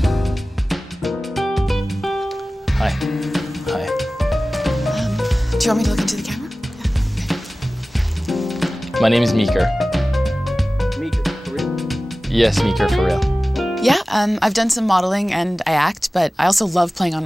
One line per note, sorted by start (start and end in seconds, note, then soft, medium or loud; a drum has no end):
0.03 0.32 G1 loud
0.03 0.29 F3 medium
0.03 0.30 B3 medium
0.03 0.30 D#4 medium
0.03 0.30 G4 loud
0.03 kick loud
0.03 closed hi-hat medium
0.03 maracas medium
0.25 closed hi-hat medium
0.25 high conga medium
0.25 maracas soft
0.37 closed hi-hat medium
0.37 maracas soft
0.58 kick medium
0.58 closed hi-hat medium
0.58 maracas soft
0.70 snare loud
0.70 closed hi-hat medium
0.70 maracas medium
0.91 closed hi-hat medium
0.91 high conga medium
0.91 maracas soft
1.02 1.52 F3 medium
1.02 1.11 A#3 medium
1.02 1.53 D#4 medium
1.02 1.54 A#4 medium
1.02 closed hi-hat medium
1.02 low conga medium
1.02 maracas soft
1.09 1.56 B3 medium
1.24 closed hi-hat soft
1.24 maracas medium
1.36 1.70 G4 medium
1.36 closed hi-hat medium
1.36 low conga medium
1.36 maracas medium
1.56 1.67 G1 medium
1.56 kick medium
1.56 closed hi-hat soft
1.56 high conga medium
1.56 maracas soft
1.68 1.97 G2 loud
1.68 1.79 B4 loud
1.68 kick medium
1.68 closed hi-hat medium
1.68 maracas medium
1.90 closed hi-hat medium
1.90 high conga medium
1.90 maracas soft
2.04 2.65 G4 medium
2.68 2.96 C2 loud
2.68 kick loud
2.68 closed hi-hat medium
2.68 crash loud
2.68 maracas medium
2.89 closed hi-hat medium
2.89 high conga medium
2.89 maracas soft
3.00 5.28 D3 medium
3.00 4.63 D#3 medium
3.00 4.63 A#3 medium
3.00 closed hi-hat medium
3.00 maracas soft
3.22 closed hi-hat medium
3.22 maracas soft
3.34 snare loud
3.34 closed hi-hat medium
3.34 maracas medium
3.55 closed hi-hat medium
3.55 high conga medium
3.55 maracas soft
3.67 3.88 A#4 medium
3.67 closed hi-hat medium
3.67 low conga medium
3.67 maracas soft
3.87 4.22 C5 medium
3.87 closed hi-hat soft
3.87 maracas medium
3.99 closed hi-hat medium
3.99 low conga medium
3.99 maracas medium
4.20 4.33 D5 loud
4.20 kick medium
4.20 closed hi-hat soft
4.20 high conga soft
4.20 maracas medium
4.32 4.60 A#1 medium
4.32 4.54 D#5 loud
4.32 kick medium
4.32 closed hi-hat medium
4.32 maracas soft
4.53 4.66 D5 loud
4.53 closed hi-hat medium
4.53 high conga medium
4.53 maracas soft
4.64 4.93 C2 medium
4.64 4.95 D#3 soft
4.64 4.95 A#3 soft
4.64 4.95 D4 medium
4.64 4.85 C5 medium
4.64 snare loud
4.64 closed hi-hat medium
4.64 maracas medium
4.86 5.17 D#5 medium
4.86 closed hi-hat medium
4.86 maracas soft
4.97 5.27 A1 loud
4.97 closed hi-hat medium
4.97 low conga medium
4.97 maracas soft
5.19 5.53 B4 medium
5.19 closed hi-hat medium
5.19 maracas soft
5.31 5.59 A#1 loud
5.31 kick loud
5.31 closed hi-hat medium
5.31 maracas medium
5.52 7.13 A#4 medium
5.52 closed hi-hat medium
5.52 high conga medium
5.52 maracas soft
5.64 7.91 D3 medium
5.64 7.91 G#3 medium
5.64 7.92 B3 medium
5.64 closed hi-hat medium
5.64 maracas soft
5.85 kick medium
5.85 closed hi-hat medium
5.85 maracas soft
5.97 snare loud
5.97 closed hi-hat medium
5.97 maracas medium
6.18 closed hi-hat medium
6.18 high conga medium
6.18 maracas soft
6.30 closed hi-hat medium
6.30 low conga medium
6.30 maracas soft
6.51 closed hi-hat soft
6.51 maracas medium
6.63 closed hi-hat medium
6.63 low conga medium
6.63 maracas medium
6.84 kick medium
6.84 closed hi-hat medium
6.84 high conga soft
6.84 maracas soft
6.95 7.24 G#1 medium
6.95 kick medium
6.95 closed hi-hat medium
6.95 maracas soft
7.17 closed hi-hat medium
7.17 high conga medium
7.17 maracas soft
7.29 snare loud
7.29 closed hi-hat medium
7.29 maracas medium
7.50 closed hi-hat medium
7.50 maracas soft
7.62 7.80 B1 medium
7.62 closed hi-hat medium
7.62 low conga medium
7.62 maracas soft
7.83 closed hi-hat medium
7.83 maracas medium
7.95 8.23 D#2 loud
7.95 kick loud
7.95 closed hi-hat medium
7.95 maracas medium
8.16 closed hi-hat medium
8.16 high conga medium
8.16 maracas soft
8.28 9.23 F3 medium
8.28 9.23 G3 medium
8.28 9.24 C4 medium
8.28 closed hi-hat medium
8.28 maracas soft
8.49 closed hi-hat medium
8.49 maracas soft
8.61 snare loud
8.61 closed hi-hat medium
8.61 maracas medium
8.82 closed hi-hat medium
8.82 high conga medium
8.82 maracas soft
8.94 9.16 C5 loud
8.94 closed hi-hat medium
8.94 low conga medium
8.94 maracas soft
9.15 9.49 D5 loud
9.15 closed hi-hat medium
9.15 maracas medium
9.27 9.57 F3 medium
9.27 9.57 G3 soft
9.27 9.57 C4 medium
9.27 closed hi-hat loud
9.27 low conga medium
9.27 maracas medium
9.48 9.60 D#5 medium
9.48 kick medium
9.48 closed hi-hat medium
9.48 high conga medium
9.48 maracas medium
9.59 9.88 A#1 loud
9.59 9.79 F5 loud
9.59 kick medium
9.59 closed hi-hat medium
9.59 maracas medium
9.80 9.92 D#5 loud
9.80 closed hi-hat medium
9.80 high conga medium
9.80 maracas soft
9.92 10.21 C2 loud
9.92 10.14 D5 medium
9.92 snare loud
9.92 closed hi-hat medium
9.92 maracas medium
10.13 10.44 C5 medium
10.13 closed hi-hat medium
10.13 maracas soft
10.25 10.54 F#1 loud
10.25 closed hi-hat medium
10.25 low conga medium
10.25 maracas soft
10.46 10.81 C#5 medium
10.46 closed hi-hat medium
10.46 maracas medium
10.59 10.87 G1 loud
10.59 kick loud
10.59 closed hi-hat medium
10.59 maracas medium
10.79 12.41 B4 medium
10.79 closed hi-hat medium
10.79 high conga medium
10.79 maracas soft
10.92 closed hi-hat medium
10.92 maracas soft
11.13 kick medium
11.13 closed hi-hat medium
11.13 maracas soft
11.25 snare loud
11.25 closed hi-hat medium
11.25 maracas medium
11.45 closed hi-hat medium
11.45 high conga medium
11.45 maracas soft
11.57 12.05 D#3 medium
11.57 12.05 F3 medium
11.57 12.06 B3 medium
11.57 closed hi-hat medium
11.57 low conga medium
11.57 maracas soft
11.78 closed hi-hat medium
11.78 maracas medium
11.90 closed hi-hat medium
11.90 low conga medium
11.90 maracas medium
12.11 closed hi-hat medium
12.11 high conga soft
12.11 maracas medium
12.23 12.42 F1 medium
12.23 closed hi-hat medium
12.23 maracas soft
12.44 12.58 G1 medium
12.44 closed hi-hat medium
12.44 high conga medium
12.44 maracas soft
12.56 12.85 B1 loud
12.56 snare loud
12.56 closed hi-hat medium
12.56 maracas medium
12.60 12.79 A#4 medium
12.77 12.91 G#4 loud
12.77 closed hi-hat medium
12.77 maracas soft
12.89 13.18 B1 loud
12.89 13.59 G4 loud
12.89 closed hi-hat medium
12.89 low conga medium
12.89 maracas soft
13.10 closed hi-hat medium
13.10 maracas medium
13.22 13.50 C2 loud
13.22 kick loud
13.22 closed hi-hat medium
13.44 closed hi-hat medium
13.54 13.96 G3 medium
13.54 13.96 C4 medium
13.54 13.96 D#4 medium
13.54 13.96 A#4 medium
13.54 closed hi-hat medium
13.59 13.91 F4 medium
13.77 closed hi-hat medium
13.89 13.96 D#4 medium
13.89 snare loud
13.89 closed hi-hat medium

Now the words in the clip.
Hi. Hi. Um, Do you want me to look into the camera? Yeah. My name is Meeker. Meeker, for real? Yes, Meeker for real. Yeah, um, I've done some modeling and I act, but I also love playing on